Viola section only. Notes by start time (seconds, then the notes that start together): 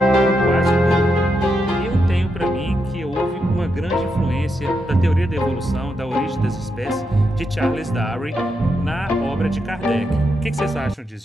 0.14 E4
0.64 F4
0.90 F4
1.16 G#4
1.42 G4
1.68 F4
2.43 F4
3.18 F4
3.93 E4
4.67 E4
5.42 C4
6.15 C4
6.89 C4
7.63 C4
8.37 A#3
9.11 A#3
9.86 A#3
10.61 A#3